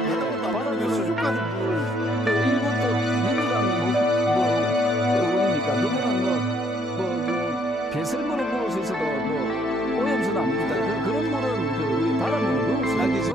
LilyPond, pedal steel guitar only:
\new Staff \with { instrumentName = "Pedal steel guitar" } { \time 3/4 \key a \dorian \tempo 4 = 54 r4 b'4 d''4 | d''2 r4 | r8 d''4 c''8 a'8 g'8 | a'2 d''8 c''8 | }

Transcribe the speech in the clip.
바닷물도 예, 안 먹는데 수족관 물을. 그 일부 또 민주당 뭐, 뭐, 그 의원입니까? 그분은 네. 뭐, 뭐, 그, 배설물은 먹을 수 있어도 뭐, 오염수는 안 먹겠다. 네. 그, 그런 물은 그 우리 바닷물은 먹을 수 알겠습니다.